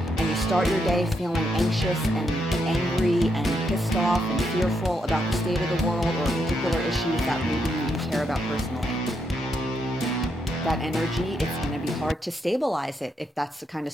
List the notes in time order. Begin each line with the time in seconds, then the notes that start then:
Already playing: E1 E2
0.08 floor tom
0.17 A1 A2, kick, crash
0.42 kick
0.64 E2 E3, kick, snare, crash
0.88 A1 A2, kick
1.12 kick, crash
1.35 A1 A2, kick
1.57 A1 A2, kick, snare, crash
1.80 D#2 D#3, kick
2.04 A1 A2, kick, crash
2.28 E2 E3, kick
2.51 kick, snare, crash
2.75 C2 C3, kick
2.98 A1 A2, kick, crash
3.21 A1 A2, kick
3.45 E2 E3, kick, snare, crash
3.69 A1 A2, kick
3.91 A1 A2, kick, crash
4.15 kick
4.39 E2 E3, kick, snare, crash
4.62 A1 A2, kick
4.85 kick, crash
5.08 A1 A2, kick
5.32 A1 A2, kick, snare, crash
5.55 D#2 D#3, kick
5.79 A1 A2, kick, crash
6.03 E2 E3, kick
6.26 kick, snare, crash
6.49 C2 C3, kick
6.72 A#1 A#2, kick, crash
6.96 kick
7.19 C2 C3, kick, snare
7.30 high tom
7.41 A#1 A#2, mid tom
7.53 floor tom
7.65 E1 E2, kick, ride bell
7.89 E1 E2, kick
8.12 E1 E2, snare, ride bell
8.36 A1 A2, kick
8.59 E1 E2, kick, ride bell
8.83 B1 B2, kick
9.06 E1 E2, snare, ride bell
9.30 C2 C3, kick
9.53 kick, ride bell
10.00 B1 B2, snare, ride bell
10.23 E1 E2, kick
10.47 E1 E2, kick, ride bell
10.70 E1 E2, kick
10.93 A#1 A#2, snare, ride bell
11.17 E1 E2, kick
11.40 E1 E2, kick, ride bell
11.63 E1 E2, kick
11.87 E1 E2, snare, ride bell